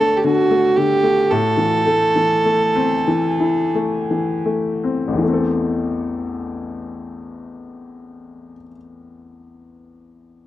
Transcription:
Already playing: upright piano D3, fiddle A4
0.00 upright piano A3
0.17 fiddle G4
0.23 upright piano D3, fiddle F#4
0.51 upright piano A3
0.76 upright piano D3, fiddle G4
1.03 upright piano A3
1.31 upright piano A2, fiddle A4
1.57 upright piano E3
1.86 upright piano A3
2.16 upright piano E3
2.45 upright piano A3
2.75 upright piano C4
3.08 upright piano E3
3.40 upright piano E4
3.75 upright piano A3
4.11 upright piano E3
4.46 upright piano A3
4.84 upright piano C4
5.08 upright piano A1
5.13 upright piano E2
5.18 upright piano E3
5.23 upright piano A3
5.28 upright piano C4
5.33 upright piano A4

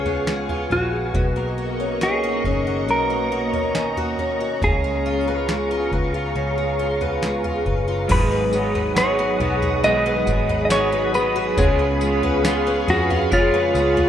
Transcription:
Already playing: picked electric bass C#2, twelve-string acoustic guitar C#3 G#3 F4, clean electric guitar G#4, string machine G#4 F5 G#5 C#6
0.05 twelve-string acoustic guitar B3, floor tom
0.27 twelve-string acoustic guitar G#3, snare
0.49 twelve-string acoustic guitar F4, floor tom
0.70 picked electric bass A#1, twelve-string acoustic guitar B3, clean electric guitar F#4, floor tom
1.14 picked electric bass B1, twelve-string acoustic guitar B2, string machine A#3 D#5 A#5 C#6, kick, floor tom
1.36 twelve-string acoustic guitar A#3
1.58 twelve-string acoustic guitar F#4
1.80 twelve-string acoustic guitar C#4
2.01 twelve-string acoustic guitar D#3, clean electric guitar G#4, glockenspiel C#6, snare
2.24 twelve-string acoustic guitar F#4
2.44 picked electric bass F#1, twelve-string acoustic guitar C#4, kick, floor tom
2.67 twelve-string acoustic guitar F#4
2.88 picked electric bass B1, twelve-string acoustic guitar B2, clean electric guitar A#4
3.10 twelve-string acoustic guitar A#3
3.32 twelve-string acoustic guitar F#4
3.53 twelve-string acoustic guitar C#4, floor tom
3.75 twelve-string acoustic guitar D#3, glockenspiel G#5, snare
3.97 twelve-string acoustic guitar F#4, floor tom
4.18 twelve-string acoustic guitar C#4, floor tom
4.41 twelve-string acoustic guitar F#4
4.61 picked electric bass C#2, twelve-string acoustic guitar C#3, string machine G#4 F5 C#6, clean electric guitar G#4, kick, floor tom
4.84 twelve-string acoustic guitar G#3
5.06 twelve-string acoustic guitar F4
5.28 twelve-string acoustic guitar B3
5.49 twelve-string acoustic guitar G#3, snare
5.71 twelve-string acoustic guitar F4
5.92 picked electric bass C#2, twelve-string acoustic guitar B3, kick, floor tom
6.14 twelve-string acoustic guitar F4
6.35 picked electric bass C#2, twelve-string acoustic guitar C#3
6.58 twelve-string acoustic guitar G#3
6.79 twelve-string acoustic guitar F4
7.01 twelve-string acoustic guitar B3, floor tom
7.22 twelve-string acoustic guitar G#3, snare
7.44 twelve-string acoustic guitar F4, floor tom
7.66 picked electric bass F#1, twelve-string acoustic guitar B3, kick, floor tom
7.88 twelve-string acoustic guitar F4
8.08 picked electric bass G#1, clean electric guitar G#2 D#3 F#3 B3 D#4 G#4 B4, twelve-string acoustic guitar G#2, string machine G#4 F#5 B5 D#6, glockenspiel B5, kick, floor tom, crash, tambourine
8.31 twelve-string acoustic guitar B3
8.51 twelve-string acoustic guitar F#3, clean electric guitar B3 D#4 G#4, tambourine
8.57 clean electric guitar F#3
8.75 twelve-string acoustic guitar B3, floor tom
8.95 clean electric guitar F#3 B3 D#4 C#5, twelve-string acoustic guitar F#4, snare, tambourine
9.00 clean electric guitar G#4
9.19 twelve-string acoustic guitar B3
9.39 picked electric bass B1, twelve-string acoustic guitar F#3, clean electric guitar B3 D#4 G#4, floor tom
9.44 clean electric guitar F#3
9.62 twelve-string acoustic guitar F#4, floor tom
9.83 clean electric guitar G#2 D#3 F#3 B3 D#4 G#4 D#5, twelve-string acoustic guitar G#2, glockenspiel G#5, tambourine
10.06 twelve-string acoustic guitar B3
10.26 picked electric bass G#1, twelve-string acoustic guitar F#3, clean electric guitar B3 D#4 G#4, kick, tambourine
10.31 clean electric guitar F#3
10.49 twelve-string acoustic guitar B3, floor tom
10.65 clean electric guitar D#5
10.70 clean electric guitar F#3 B3 D#4 C#5, twelve-string acoustic guitar F#4, snare, tambourine
10.75 clean electric guitar G#4
10.92 twelve-string acoustic guitar B3
11.13 twelve-string acoustic guitar F#3, clean electric guitar B3 D#4 G#4 B4, tambourine
11.18 clean electric guitar F#3
11.36 twelve-string acoustic guitar F#4
11.57 picked electric bass C#2, clean electric guitar C#3 G#3 B3 F4 G#4, twelve-string acoustic guitar C#3, string machine F5 C#6, kick, floor tom, tambourine
11.79 twelve-string acoustic guitar B3
11.99 twelve-string acoustic guitar G#3, clean electric guitar F4 G#4, tambourine
12.05 clean electric guitar B3
12.23 twelve-string acoustic guitar B3, floor tom
12.43 clean electric guitar G#3 B3 F4, twelve-string acoustic guitar F4, snare, tambourine
12.48 clean electric guitar G#4
12.67 twelve-string acoustic guitar B3
12.87 picked electric bass F2, twelve-string acoustic guitar G#3, clean electric guitar F#4 G#4, floor tom
12.92 clean electric guitar B3
13.10 twelve-string acoustic guitar F4, floor tom
13.30 clean electric guitar C#3 G#3 B3 F4 G#4, twelve-string acoustic guitar C#3, glockenspiel B6, kick, tambourine
13.54 twelve-string acoustic guitar B3
13.74 picked electric bass C#2, twelve-string acoustic guitar G#3, clean electric guitar F4 G#4, tambourine
13.79 clean electric guitar B3
13.97 twelve-string acoustic guitar B3, floor tom

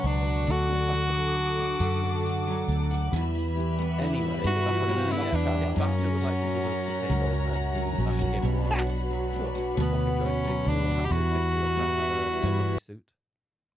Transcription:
Already playing: steel-string acoustic guitar B2 F#3 F#4, string section B4 F#5 C#6
0.04 fingered electric bass C#2, steel-string acoustic guitar D4, tenor saxophone D4
0.25 steel-string acoustic guitar F#4
0.47 fingered electric bass D2, steel-string acoustic guitar D3, tenor saxophone F#4, string section A4 D6
0.69 steel-string acoustic guitar D4
0.92 steel-string acoustic guitar F#4
1.15 steel-string acoustic guitar F#3
1.35 steel-string acoustic guitar D4
1.59 steel-string acoustic guitar F#4
1.80 fingered electric bass F#2, steel-string acoustic guitar D3
2.03 steel-string acoustic guitar D4
2.26 steel-string acoustic guitar F#4
2.47 steel-string acoustic guitar F#3
2.68 fingered electric bass D2, steel-string acoustic guitar D4
2.91 steel-string acoustic guitar F#4
3.12 fingered electric bass E2, steel-string acoustic guitar E3, string section G3 B4 E5 B5
3.35 steel-string acoustic guitar E4
3.57 steel-string acoustic guitar G4
3.79 steel-string acoustic guitar B3
4.01 steel-string acoustic guitar E4
4.44 fingered electric bass G2, steel-string acoustic guitar E3, tenor saxophone F#4
4.67 steel-string acoustic guitar E4
4.89 steel-string acoustic guitar G4
5.11 steel-string acoustic guitar B3, tenor saxophone E4
5.32 fingered electric bass E2, tenor saxophone D4, steel-string acoustic guitar E4
5.55 steel-string acoustic guitar G4
5.73 steel-string acoustic guitar F#2, fingered electric bass F#2, tenor saxophone D4, string section F#4 A#4 C#5 A#5
5.79 tenor saxophone C#4
5.99 steel-string acoustic guitar C#4
6.20 steel-string acoustic guitar F#4
6.43 steel-string acoustic guitar F#3
6.64 steel-string acoustic guitar C#4
6.88 steel-string acoustic guitar F#4
7.10 fingered electric bass C#2, steel-string acoustic guitar F#2
7.31 steel-string acoustic guitar C#4
7.53 steel-string acoustic guitar F#4
7.75 steel-string acoustic guitar F#3
7.98 fingered electric bass A#1, steel-string acoustic guitar C#4
8.19 steel-string acoustic guitar F#4
8.42 fingered electric bass B1, steel-string acoustic guitar B2, string section B4 B5
8.65 steel-string acoustic guitar D4
8.87 steel-string acoustic guitar F#4
9.10 steel-string acoustic guitar F#3
9.33 steel-string acoustic guitar D4
9.55 steel-string acoustic guitar F#4
9.77 fingered electric bass D2, steel-string acoustic guitar B2
9.82 tenor saxophone B3
10.22 tenor saxophone C#4, steel-string acoustic guitar F#4
10.45 steel-string acoustic guitar F#3
10.65 fingered electric bass D2, steel-string acoustic guitar D4, tenor saxophone D4
10.88 steel-string acoustic guitar F#4
11.05 tenor saxophone G4
11.10 fingered electric bass E2, steel-string acoustic guitar E3, string section G3 B4 E5, tenor saxophone F#4
11.31 steel-string acoustic guitar E4
11.77 steel-string acoustic guitar B3
11.99 steel-string acoustic guitar E4
12.43 fingered electric bass G2, steel-string acoustic guitar E3
12.65 steel-string acoustic guitar E4

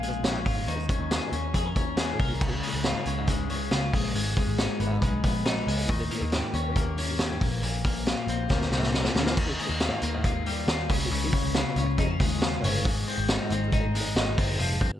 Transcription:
Already playing: picked electric bass A#1, clean electric guitar A#2 C#4 F4
0.03 clean electric guitar G#3, closed hi-hat
0.24 picked electric bass A#1, clean electric guitar C#4, snare, closed hi-hat
0.46 picked electric bass G#1, clean electric guitar F4, kick, open hi-hat
0.67 picked electric bass D#2, clean electric guitar D#3, closed hi-hat
0.89 clean electric guitar C#4, kick, closed hi-hat
1.00 picked electric bass D#2
1.11 clean electric guitar G#4, snare, closed hi-hat
1.32 picked electric bass D#2, clean electric guitar C#4, closed hi-hat
1.54 picked electric bass F2, clean electric guitar G#4, kick, closed hi-hat
1.66 clean electric guitar A#4
1.76 picked electric bass D#2, clean electric guitar C#4, kick, closed hi-hat
1.97 clean electric guitar G#4, snare, closed hi-hat
2.20 picked electric bass C2, clean electric guitar A#4, kick, open hi-hat
2.41 picked electric bass C#2, clean electric guitar C#3, kick, crash
2.63 clean electric guitar G#3, hi-hat pedal, open hi-hat
2.74 picked electric bass C#2
2.84 clean electric guitar F4, snare, hi-hat pedal, open hi-hat
3.05 picked electric bass C#2, clean electric guitar C#4, hi-hat pedal, open hi-hat
3.27 clean electric guitar G#3, kick, hi-hat pedal, open hi-hat
3.49 clean electric guitar C#4, hi-hat pedal, open hi-hat
3.71 picked electric bass C#2, clean electric guitar F4, snare, hi-hat pedal, open hi-hat
3.93 picked electric bass A#1, clean electric guitar G#3, kick, hi-hat pedal, open hi-hat
4.15 picked electric bass G#1, clean electric guitar G#2, hi-hat pedal, open hi-hat
4.37 clean electric guitar G#3, kick, hi-hat pedal, open hi-hat
4.47 picked electric bass G#1
4.58 clean electric guitar D#4, snare, hi-hat pedal, open hi-hat
4.80 picked electric bass G#1, clean electric guitar B3, hi-hat pedal, open hi-hat
5.02 picked electric bass B1, clean electric guitar G#3, kick, hi-hat pedal, open hi-hat
5.23 picked electric bass A#1, clean electric guitar B3, kick, hi-hat pedal, open hi-hat
5.45 clean electric guitar D#4, snare, hi-hat pedal, open hi-hat
5.67 picked electric bass C#2, clean electric guitar G#3, hi-hat pedal, open hi-hat
5.89 picked electric bass D#2, clean electric guitar D#3, kick, hi-hat pedal, open hi-hat
6.11 clean electric guitar A#3, hi-hat pedal, open hi-hat
6.21 picked electric bass D#2
6.32 clean electric guitar G4, snare, hi-hat pedal, open hi-hat
6.53 picked electric bass D#2, clean electric guitar C#4, hi-hat pedal, open hi-hat
6.76 clean electric guitar A#3, kick, hi-hat pedal, open hi-hat
6.97 clean electric guitar C#4, hi-hat pedal, open hi-hat
7.19 picked electric bass D#2, clean electric guitar G4, snare, hi-hat pedal, open hi-hat
7.41 picked electric bass A#1, clean electric guitar A#2, kick, hi-hat pedal, open hi-hat
7.62 picked electric bass A#1, clean electric guitar A#2, hi-hat pedal, open hi-hat
7.85 picked electric bass A#1, clean electric guitar A#3, kick, hi-hat pedal, open hi-hat
8.06 clean electric guitar F4, snare, hi-hat pedal, open hi-hat
8.27 picked electric bass A#1, clean electric guitar C4, hi-hat pedal, open hi-hat
8.50 picked electric bass D2, clean electric guitar A#3, kick, snare
8.61 snare
8.71 picked electric bass C2, clean electric guitar C4, snare
8.83 snare
8.94 clean electric guitar D#4, snare
9.04 clean electric guitar F4, snare
9.15 picked electric bass D2, clean electric guitar A#3, snare
9.26 snare
9.37 picked electric bass D#2, clean electric guitar D#3, kick, crash
9.59 clean electric guitar G#3, hi-hat pedal, open hi-hat
9.69 picked electric bass D#2, clean electric guitar A#3
9.80 clean electric guitar F4, snare, hi-hat pedal, open hi-hat
10.02 picked electric bass D#2, clean electric guitar A#3, hi-hat pedal, open hi-hat
10.24 clean electric guitar F4, kick, hi-hat pedal, open hi-hat
10.46 clean electric guitar G3, hi-hat pedal, open hi-hat
10.67 picked electric bass D#2, clean electric guitar F4, snare, hi-hat pedal, open hi-hat
10.89 picked electric bass C#2, clean electric guitar C#3, kick, hi-hat pedal, open hi-hat
11.11 picked electric bass C#2, clean electric guitar C#3, hi-hat pedal, open hi-hat
11.33 clean electric guitar C#4, kick, hi-hat pedal, open hi-hat
11.43 picked electric bass C#2
11.54 clean electric guitar F4, snare, hi-hat pedal, open hi-hat
11.76 picked electric bass C#2, clean electric guitar C#4, hi-hat pedal, open hi-hat
11.98 picked electric bass F2, clean electric guitar D#4, kick, hi-hat pedal, open hi-hat
12.10 clean electric guitar F4
12.20 picked electric bass D#2, clean electric guitar G#3, kick, hi-hat pedal, open hi-hat
12.41 clean electric guitar F4, snare, hi-hat pedal, open hi-hat
12.63 picked electric bass G1, clean electric guitar C#4, hi-hat pedal, open hi-hat
12.85 picked electric bass G#1, clean electric guitar G#2, kick, hi-hat pedal, open hi-hat
13.07 clean electric guitar C4, hi-hat pedal, open hi-hat
13.18 picked electric bass G#1
13.28 clean electric guitar D#4, snare, hi-hat pedal, open hi-hat
13.50 picked electric bass G#1, clean electric guitar C4, hi-hat pedal, open hi-hat
13.72 clean electric guitar D#4, kick, hi-hat pedal, open hi-hat
13.95 clean electric guitar G#3, hi-hat pedal, open hi-hat
14.16 picked electric bass G#1, clean electric guitar D#4, snare, hi-hat pedal, open hi-hat
14.38 picked electric bass G1, clean electric guitar C4, kick, hi-hat pedal, open hi-hat
14.59 picked electric bass F1, clean electric guitar F3, hi-hat pedal, open hi-hat
14.81 clean electric guitar C4, kick, hi-hat pedal, open hi-hat

